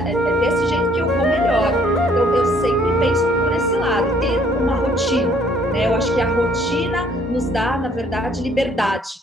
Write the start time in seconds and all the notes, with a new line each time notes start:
Already playing: A#1 F2
0.12 A#4
1.07 C#5
1.24 D#5
1.38 F5
1.50 D#5
1.60 C#5
1.72 A#4
1.84 G#4
1.97 F5
2.10 G#4
2.79 A4
2.95 A#4
3.97 A#4
4.03 C#5
4.13 A#4
4.21 C#5
4.29 A#4
4.38 C#5
4.44 A#4
4.52 C#5
4.60 A#4
4.70 C#5
4.78 A#4
4.85 C#5
4.93 A#4
4.97 C#5
5.08 A#4
5.17 C#5
5.25 A#4
5.33 C#5
5.41 A#4
5.48 C#5
5.56 A#4
5.63 C#5
5.72 A#4
5.83 C#5
5.89 A#4
5.97 C#5
6.06 A#4